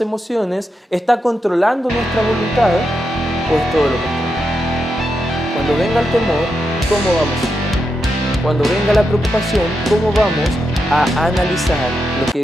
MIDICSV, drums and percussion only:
0, 0, Header, 1, 2, 480
1, 0, Start_track
1, 0, Key_signature, 1, "minor"
1, 0, Tempo, 615385
1, 1487, Time_signature, 4, 2, 24, 8
1, 5324, Tempo, 606061
1, 9675, End_track
2, 0, Start_track
2, 0, Title_t, "Drums"
2, 5322, Note_on_c, 9, 36, 113
2, 5326, Note_on_c, 9, 49, 123
2, 5326, Note_on_c, 9, 57, 73
2, 5401, Note_off_c, 9, 36, 0
2, 5405, Note_off_c, 9, 49, 0
2, 5405, Note_off_c, 9, 57, 0
2, 5800, Note_on_c, 9, 57, 64
2, 5804, Note_on_c, 9, 38, 118
2, 5880, Note_off_c, 9, 57, 0
2, 5884, Note_off_c, 9, 38, 0
2, 6043, Note_on_c, 9, 36, 90
2, 6122, Note_off_c, 9, 36, 0
2, 6286, Note_on_c, 9, 36, 103
2, 6292, Note_on_c, 9, 57, 66
2, 6366, Note_off_c, 9, 36, 0
2, 6372, Note_off_c, 9, 57, 0
2, 6526, Note_on_c, 9, 36, 101
2, 6605, Note_off_c, 9, 36, 0
2, 6764, Note_on_c, 9, 57, 67
2, 6768, Note_on_c, 9, 38, 114
2, 6844, Note_off_c, 9, 57, 0
2, 6848, Note_off_c, 9, 38, 0
2, 7004, Note_on_c, 9, 36, 94
2, 7083, Note_off_c, 9, 36, 0
2, 7244, Note_on_c, 9, 36, 120
2, 7247, Note_on_c, 9, 57, 67
2, 7323, Note_off_c, 9, 36, 0
2, 7326, Note_off_c, 9, 57, 0
2, 7485, Note_on_c, 9, 36, 104
2, 7564, Note_off_c, 9, 36, 0
2, 7725, Note_on_c, 9, 57, 62
2, 7728, Note_on_c, 9, 38, 113
2, 7804, Note_off_c, 9, 57, 0
2, 7808, Note_off_c, 9, 38, 0
2, 7964, Note_on_c, 9, 36, 102
2, 8043, Note_off_c, 9, 36, 0
2, 8203, Note_on_c, 9, 36, 91
2, 8203, Note_on_c, 9, 57, 55
2, 8282, Note_off_c, 9, 36, 0
2, 8283, Note_off_c, 9, 57, 0
2, 8443, Note_on_c, 9, 36, 106
2, 8523, Note_off_c, 9, 36, 0
2, 8681, Note_on_c, 9, 57, 60
2, 8684, Note_on_c, 9, 38, 122
2, 8760, Note_off_c, 9, 57, 0
2, 8764, Note_off_c, 9, 38, 0
2, 8922, Note_on_c, 9, 36, 97
2, 9001, Note_off_c, 9, 36, 0
2, 9159, Note_on_c, 9, 36, 115
2, 9160, Note_on_c, 9, 57, 69
2, 9238, Note_off_c, 9, 36, 0
2, 9239, Note_off_c, 9, 57, 0
2, 9637, Note_on_c, 9, 57, 62
2, 9641, Note_on_c, 9, 38, 116
2, 9675, Note_off_c, 9, 38, 0
2, 9675, Note_off_c, 9, 57, 0
2, 9675, End_track
0, 0, End_of_file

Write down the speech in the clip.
emociones, está controlando nuestra voluntad o es todo lo contrario? Cuando venga el temor, ¿cómo vamos a actuar? Cuando venga la preocupación, ¿cómo vamos a analizar lo que